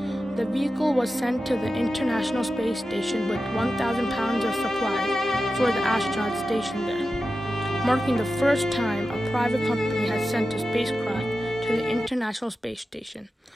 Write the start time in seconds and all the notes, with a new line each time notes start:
Already playing: C2 G2 G3 D4
0.09 C4
0.34 C4 D#4
0.61 C4
0.87 D#4
1.13 C4
1.37 C2 D#4
1.64 G2
1.88 G3
2.13 C4
2.37 D#4
2.61 C4
2.84 D#4 F4
3.11 C4
3.35 C2 G4
3.57 G2
3.82 G3
4.07 C4
4.32 D#4
4.55 C4
4.82 D#4
5.07 C4
5.33 C2
5.57 G#2
5.79 F3
6.04 C#4
6.29 F4
6.51 C#4
6.74 F4
6.99 C#4
7.21 G#1 G4
7.45 G#2
7.69 F3
7.91 C4
8.15 F4
8.38 C4
8.61 F4
8.87 C4
9.10 A1 A4
9.35 A2
9.59 D#3
9.84 C4
10.07 F4
10.34 D#4
10.59 F4 A4
10.87 C4
11.15 A#1 A4
11.43 A#2
11.71 D#3
11.98 A#3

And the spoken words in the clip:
The vehicle was sent to the International Space Station with 1,000 pounds of supplies for the astronauts stationed there, marking the first time a private company has sent a spacecraft to the International Space Station.